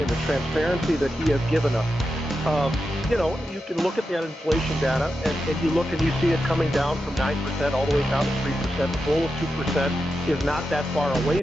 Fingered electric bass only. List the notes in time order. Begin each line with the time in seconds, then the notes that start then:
0.08 D#1
0.81 D#1
1.26 A#1
2.00 D#1
2.74 G1
3.04 D#1
4.51 D#1
4.95 D#1
5.25 F1
5.99 C1
6.73 C1
7.17 G1
7.90 C1
8.64 F1
8.93 D#1
9.67 F1
11.14 D#1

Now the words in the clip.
and the transparency that he has given us, uh, you know, you can look at that inflation data and, and you look and you see it coming down from 9% all the way down to 3%. The goal of 2% is not that far away